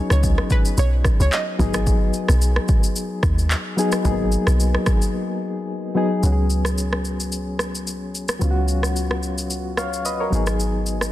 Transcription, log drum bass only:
0, 0, Header, 1, 2, 480
1, 0, Start_track
1, 0, Tempo, 545455
1, 1645, Time_signature, 4, 2, 24, 8
1, 9784, End_track
2, 0, Start_track
2, 0, Title_t, "Log drum bass"
2, 0, Program_c, 0, 39
2, 96, Note_on_c, 0, 37, 90
2, 358, Note_off_c, 0, 37, 0
2, 684, Note_on_c, 0, 35, 98
2, 964, Note_off_c, 0, 35, 0
2, 1056, Note_on_c, 0, 37, 95
2, 1137, Note_off_c, 0, 37, 0
2, 1403, Note_on_c, 0, 32, 112
2, 1864, Note_off_c, 0, 32, 0
2, 2016, Note_on_c, 0, 35, 91
2, 2278, Note_off_c, 0, 35, 0
2, 2844, Note_on_c, 0, 39, 92
2, 3124, Note_off_c, 0, 39, 0
2, 3565, Note_on_c, 0, 32, 113
2, 3845, Note_off_c, 0, 32, 0
2, 3937, Note_on_c, 0, 35, 91
2, 4198, Note_off_c, 0, 35, 0
2, 5485, Note_on_c, 0, 37, 81
2, 7369, Note_off_c, 0, 37, 0
2, 7405, Note_on_c, 0, 37, 86
2, 9050, Note_off_c, 0, 37, 0
2, 9085, Note_on_c, 0, 32, 82
2, 9784, Note_off_c, 0, 32, 0
2, 9784, End_track
0, 0, End_of_file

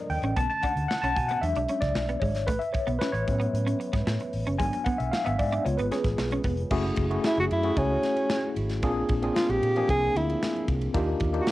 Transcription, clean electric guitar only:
0, 0, Header, 1, 3, 480
1, 0, Start_track
1, 0, Tempo, 528169
1, 338, Time_signature, 4, 2, 24, 8
1, 10460, End_track
2, 0, Start_track
2, 0, Title_t, "Clean electric guitar"
2, 0, Program_c, 0, 27
2, 215, Note_on_c, 0, 61, 74
2, 297, Note_off_c, 0, 61, 0
2, 334, Note_on_c, 0, 59, 84
2, 417, Note_off_c, 0, 59, 0
2, 580, Note_on_c, 0, 62, 76
2, 661, Note_off_c, 0, 62, 0
2, 942, Note_on_c, 0, 61, 78
2, 1022, Note_off_c, 0, 61, 0
2, 1189, Note_on_c, 0, 59, 74
2, 1267, Note_off_c, 0, 59, 0
2, 1422, Note_on_c, 0, 62, 71
2, 1502, Note_off_c, 0, 62, 0
2, 1539, Note_on_c, 0, 61, 69
2, 1621, Note_off_c, 0, 61, 0
2, 1900, Note_on_c, 0, 59, 73
2, 1981, Note_off_c, 0, 59, 0
2, 2019, Note_on_c, 0, 56, 78
2, 2100, Note_off_c, 0, 56, 0
2, 2254, Note_on_c, 0, 57, 90
2, 2337, Note_off_c, 0, 57, 0
2, 2609, Note_on_c, 0, 59, 71
2, 2694, Note_off_c, 0, 59, 0
2, 2739, Note_on_c, 0, 61, 74
2, 2821, Note_off_c, 0, 61, 0
2, 3089, Note_on_c, 0, 59, 81
2, 3174, Note_off_c, 0, 59, 0
2, 3332, Note_on_c, 0, 61, 73
2, 3416, Note_off_c, 0, 61, 0
2, 3573, Note_on_c, 0, 59, 73
2, 3657, Note_off_c, 0, 59, 0
2, 3701, Note_on_c, 0, 57, 82
2, 3782, Note_off_c, 0, 57, 0
2, 4060, Note_on_c, 0, 61, 71
2, 4142, Note_off_c, 0, 61, 0
2, 4171, Note_on_c, 0, 56, 79
2, 4256, Note_off_c, 0, 56, 0
2, 4417, Note_on_c, 0, 59, 86
2, 4500, Note_off_c, 0, 59, 0
2, 4779, Note_on_c, 0, 59, 78
2, 4861, Note_off_c, 0, 59, 0
2, 5021, Note_on_c, 0, 62, 88
2, 5102, Note_off_c, 0, 62, 0
2, 5265, Note_on_c, 0, 59, 68
2, 5345, Note_off_c, 0, 59, 0
2, 5382, Note_on_c, 0, 61, 73
2, 5463, Note_off_c, 0, 61, 0
2, 5748, Note_on_c, 0, 61, 79
2, 5827, Note_off_c, 0, 61, 0
2, 5861, Note_on_c, 0, 59, 74
2, 5943, Note_off_c, 0, 59, 0
2, 10460, End_track
3, 0, Start_track
3, 0, Title_t, "Muted clean electric guitar strokes"
3, 459, Note_on_c, 9, 29, 43
3, 550, Note_off_c, 9, 29, 0
3, 1064, Note_on_c, 9, 29, 45
3, 1155, Note_off_c, 9, 29, 0
3, 1306, Note_on_c, 9, 29, 45
3, 1397, Note_off_c, 9, 29, 0
3, 1780, Note_on_c, 9, 29, 45
3, 1871, Note_off_c, 9, 29, 0
3, 2489, Note_on_c, 9, 29, 47
3, 2580, Note_off_c, 9, 29, 0
3, 2857, Note_on_c, 9, 29, 46
3, 2948, Note_off_c, 9, 29, 0
3, 3454, Note_on_c, 9, 29, 41
3, 3544, Note_off_c, 9, 29, 0
3, 3825, Note_on_c, 9, 29, 43
3, 3916, Note_off_c, 9, 29, 0
3, 4301, Note_on_c, 9, 29, 42
3, 4392, Note_off_c, 9, 29, 0
3, 4904, Note_on_c, 9, 29, 47
3, 4994, Note_off_c, 9, 29, 0
3, 5140, Note_on_c, 9, 29, 45
3, 5231, Note_off_c, 9, 29, 0
3, 5624, Note_on_c, 9, 29, 50
3, 5715, Note_off_c, 9, 29, 0
3, 10460, End_track
0, 0, End_of_file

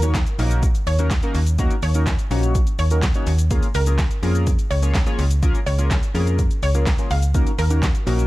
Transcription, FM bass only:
0, 0, Header, 1, 2, 480
1, 0, Start_track
1, 0, Key_signature, -6, "minor"
1, 0, Tempo, 480000
1, 1587, Time_signature, 4, 2, 24, 8
1, 8268, End_track
2, 0, Start_track
2, 0, Title_t, "FM bass"
2, 0, Program_c, 0, 39
2, 0, Note_on_c, 0, 39, 100
2, 252, Note_off_c, 0, 39, 0
2, 388, Note_on_c, 0, 34, 105
2, 732, Note_off_c, 0, 34, 0
2, 868, Note_on_c, 0, 39, 93
2, 1212, Note_off_c, 0, 39, 0
2, 1347, Note_on_c, 0, 39, 95
2, 1692, Note_off_c, 0, 39, 0
2, 1828, Note_on_c, 0, 39, 110
2, 2172, Note_off_c, 0, 39, 0
2, 2307, Note_on_c, 0, 34, 107
2, 2652, Note_off_c, 0, 34, 0
2, 2788, Note_on_c, 0, 39, 90
2, 3133, Note_off_c, 0, 39, 0
2, 3267, Note_on_c, 0, 39, 95
2, 3612, Note_off_c, 0, 39, 0
2, 3749, Note_on_c, 0, 37, 104
2, 4093, Note_off_c, 0, 37, 0
2, 4226, Note_on_c, 0, 41, 101
2, 4571, Note_off_c, 0, 41, 0
2, 4707, Note_on_c, 0, 37, 98
2, 5052, Note_off_c, 0, 37, 0
2, 5187, Note_on_c, 0, 37, 96
2, 5532, Note_off_c, 0, 37, 0
2, 5666, Note_on_c, 0, 37, 106
2, 6012, Note_off_c, 0, 37, 0
2, 6146, Note_on_c, 0, 41, 106
2, 6491, Note_off_c, 0, 41, 0
2, 6628, Note_on_c, 0, 37, 92
2, 6972, Note_off_c, 0, 37, 0
2, 7107, Note_on_c, 0, 37, 93
2, 7452, Note_off_c, 0, 37, 0
2, 7587, Note_on_c, 0, 39, 106
2, 7932, Note_off_c, 0, 39, 0
2, 8069, Note_on_c, 0, 34, 110
2, 8268, Note_off_c, 0, 34, 0
2, 8268, End_track
0, 0, End_of_file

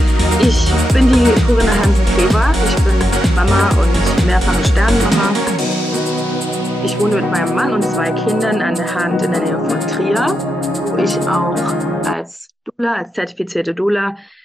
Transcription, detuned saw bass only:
0, 0, Header, 1, 2, 480
1, 0, Start_track
1, 0, Tempo, 468750
1, 1878, Time_signature, 4, 2, 24, 8
1, 12426, End_track
2, 0, Start_track
2, 0, Title_t, "Detuned saw bass"
2, 0, Program_c, 0, 39
2, 198, Note_on_c, 0, 39, 102
2, 368, Note_off_c, 0, 39, 0
2, 559, Note_on_c, 0, 39, 101
2, 644, Note_off_c, 0, 39, 0
2, 679, Note_on_c, 0, 39, 105
2, 849, Note_off_c, 0, 39, 0
2, 1158, Note_on_c, 0, 39, 89
2, 1328, Note_off_c, 0, 39, 0
2, 1638, Note_on_c, 0, 27, 98
2, 1808, Note_off_c, 0, 27, 0
2, 2118, Note_on_c, 0, 30, 100
2, 2288, Note_off_c, 0, 30, 0
2, 2478, Note_on_c, 0, 30, 98
2, 2563, Note_off_c, 0, 30, 0
2, 2598, Note_on_c, 0, 30, 103
2, 2768, Note_off_c, 0, 30, 0
2, 3078, Note_on_c, 0, 30, 92
2, 3248, Note_off_c, 0, 30, 0
2, 3559, Note_on_c, 0, 42, 100
2, 3729, Note_off_c, 0, 42, 0
2, 4039, Note_on_c, 0, 30, 100
2, 4209, Note_off_c, 0, 30, 0
2, 4399, Note_on_c, 0, 30, 99
2, 4483, Note_off_c, 0, 30, 0
2, 4519, Note_on_c, 0, 30, 102
2, 4689, Note_off_c, 0, 30, 0
2, 4999, Note_on_c, 0, 30, 99
2, 5169, Note_off_c, 0, 30, 0
2, 12426, End_track
0, 0, End_of_file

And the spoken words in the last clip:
Ich bin die Corinna Hansen-Krever. Ich bin Mama und mehrfache Sternenmama. Ich wohne mit meinem Mann und zwei Kindern an der Hand in der Nähe von Trier wo ich auch als Dula, als zertifizierte Dula